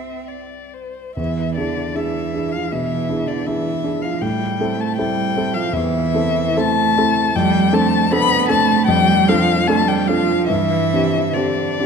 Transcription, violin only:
Already playing: E5
0.28 D5
0.74 C5
1.16 E5
1.56 D5
1.96 E5
2.52 F5
2.72 E5
3.28 D5
3.46 E5
4.02 F5
4.22 G5
4.81 A5
4.97 G5
5.54 F5
5.73 E5
6.59 A5
7.36 G5
7.74 A5
8.12 B5
8.49 A5
8.87 G5
9.28 F5
9.67 A5
9.88 G5
10.07 F5
10.47 E5
11.34 D5

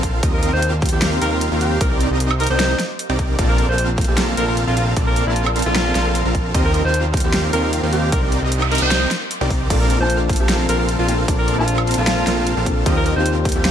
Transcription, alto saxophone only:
0.33 A#4
0.43 A#4
0.53 C5
0.92 G4
1.22 A#4
1.32 A#4
1.61 G4
1.81 A#4
1.91 A#4
2.40 A#4
2.50 C5
3.49 A#4
3.58 A#4
3.69 C5
4.08 G4
4.37 A#4
4.48 A#4
4.68 F4
4.77 F4
5.07 A#4
5.27 F4
5.66 F4
6.65 A#4
6.74 A#4
6.85 C5
7.24 G4
7.53 A#4
7.64 A#4
7.93 G4
8.12 A#4
8.23 A#4
8.72 A#4
8.82 C5
9.81 A#4
9.90 A#4
10.00 C5
10.40 G4
10.69 A#4
10.79 A#4
10.99 F4
11.08 F4
11.39 A#4
11.58 F4
11.98 F4
12.97 A#4
13.06 A#4
13.16 C5
13.56 G4

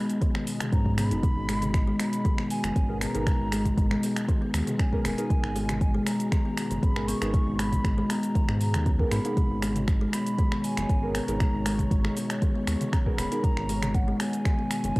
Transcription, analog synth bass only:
0.73 G#2
1.11 F#1
1.37 G#1
2.64 F#1
2.76 G#1
3.15 G#1
3.40 G#1
4.54 D#2
5.05 D#1
5.44 G#1
6.71 F#1
6.83 G#1
7.21 G#1
7.47 G#1
8.49 G#2
8.74 D#2
9.12 G#2
9.50 G#1
10.77 F#1
10.89 G#1
11.28 G#1
11.54 G#1
12.67 D#2
13.18 D#1
13.57 G#1
14.84 F#1
14.96 G#1

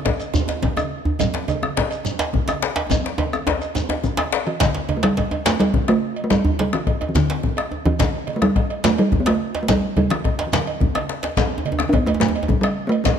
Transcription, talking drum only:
4.47 E3
4.61 D3
4.97 A3
5.04 G3
5.47 A3
5.60 G3
5.89 A3
6.24 A3
6.31 G3
6.60 G3
6.74 E3
7.09 E3
7.16 D3
7.86 E3
8.00 D3
8.36 A3
8.42 G3
8.85 A3
8.99 G3
9.20 B3
9.28 A3
9.63 A3
9.70 G3
9.97 G3
10.11 E3
10.47 E3
10.53 D3
11.89 B3 D4
12.06 A3
12.20 A3
12.48 G3
12.61 G3
12.87 A3 B3
13.04 G3

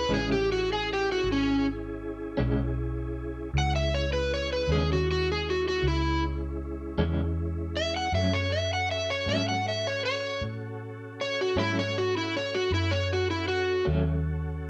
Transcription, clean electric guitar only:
0.09 C#3 E3 G#3 C#4
2.37 C#3 E3 G#3 C#4
4.69 C#3 E3 G#3 C#4
6.98 C#3 E3 G#3 C#4
8.14 F#2 F#3 A3 C#4
9.28 F#2 F#3 A3 C#4
11.57 F#2 F#3 A3 C#4
13.85 F#2 F#3 A3 C#4

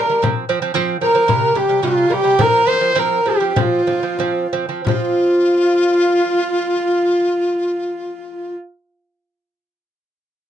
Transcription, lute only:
0.09 G3 D4
0.22 F3 C4
0.49 F3 C4
0.62 F3 C4
0.74 F3 C4
1.01 F3 C4
1.15 F3 C4
1.28 C3 G3
1.55 C3 G3
1.69 C3 G3
1.83 C3 G3
2.10 C3 G3
2.24 C3 G3
2.39 F3 C4
2.66 F3 C4
2.81 F3 C4
2.95 F3 C4
3.25 F3 C4
3.40 F3 C4
3.56 F3 C4
3.87 F3 C4
4.03 F3 C4
4.20 F3 C4
4.53 F3 C4
4.69 F3 C4
4.85 F3 C4

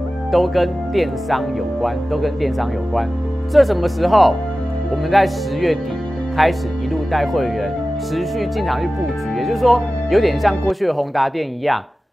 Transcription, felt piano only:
Already playing: C4 F4
0.06 A4
0.32 C4
0.59 F4
0.86 C4
1.12 A4
1.39 C4
1.65 F4
1.92 C4
2.18 A4
2.45 C4
2.72 F4
2.98 C4
3.24 A4
3.51 C4
3.78 F4
4.04 C4
4.31 A4
4.57 C4
4.84 F4
5.10 C4
5.37 A4
5.64 C4
5.90 F4
6.17 C4
6.43 A4
6.70 C4
6.97 F4
7.23 C4
7.50 A4
7.76 D4
8.03 A4
8.29 D4
8.55 A#4
8.82 D4
9.08 A4
9.35 D4
9.62 A#4
9.88 D4
10.15 A4
10.41 D4

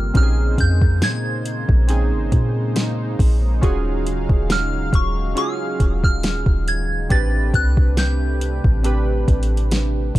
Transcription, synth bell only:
Already playing: F6
0.17 F6
0.60 G6
1.04 G#6
4.52 F6
4.95 C#6
5.38 F6
6.04 F6
6.68 G#6
7.12 A6
7.55 F#6
7.98 G6

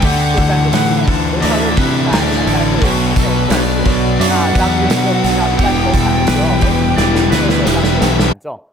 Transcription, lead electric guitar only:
0.06 F#5
1.41 E5
2.10 D5
3.20 B4
3.53 D5
4.20 F#5
5.57 G5
7.68 E5

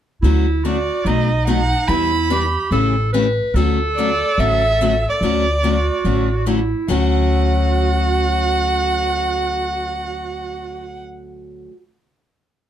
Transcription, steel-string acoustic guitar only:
0.24 D3 F#3 A3 C#4 F#4
0.65 D3 F#3 A3 C#4 F#4
1.06 B2 F#3 A3 D#4 F#4
1.47 B2 F#3 A3 D#4 F#4
1.88 E3 G3 D4 E4 B4
2.30 E3 G3 D4 E4 B4
2.72 C#3 E3 A3 C#4 G4
3.14 C#3 E3 A3 C#4 G4
3.56 D3 F#3 A3 C#4 F#4
3.98 D3 F#3 A3 C#4 F#4
4.39 D3 F#3 A3 C#4 F#4
4.81 D3 F#3 A3 C#4 F#4
5.23 D3 F#3 A3 C#4 F#4
5.63 D3 F#3 A3 C#4 F#4
6.05 D3 F#3 A3 C#4 F#4
6.46 D3 F#3 A3 C#4 F#4
6.88 D3 F#3 A3 C#4 F#4

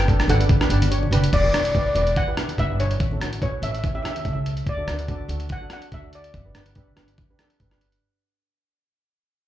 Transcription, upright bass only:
Already playing: G1
0.28 G1
0.70 G1
1.11 F#1
1.33 E1
1.53 E1
1.95 E1
2.58 G1
3.00 A1
3.21 A1
3.62 A1
4.25 C#2
4.66 D2
4.87 D2
5.28 D2
5.92 D2
6.34 G1
6.55 G1
6.97 G1
7.60 G1

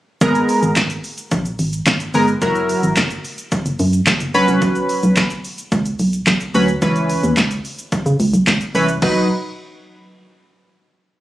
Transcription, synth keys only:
0.21 G#3 B3 A#4
2.14 G#3 B3 A#4
2.42 F#3 E4 A#4
4.34 F#3 C#4 B4
6.54 F#3 C#4 B4
6.82 E3 C#4 B4
8.75 E3 C#4 B4
9.02 F#3 D#4 B4

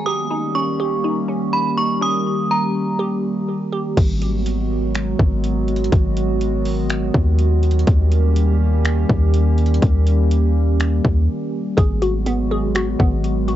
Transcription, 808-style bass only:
3.97 G#1
5.19 G#1
5.92 G#1
7.14 D#2
7.87 D#2
9.10 D#2
9.83 D#2
11.05 D#2
11.78 G#1
13.00 G#1

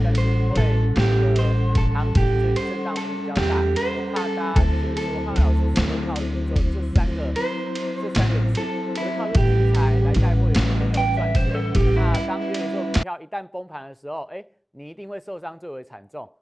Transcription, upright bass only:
Already playing: A1
0.56 A1
0.96 A1
2.16 A1
3.37 E2
4.56 D2
5.37 D2
5.77 D2
6.96 D2
8.16 A1
9.35 A1
10.16 A1
10.56 A1
11.75 A1
12.95 E2

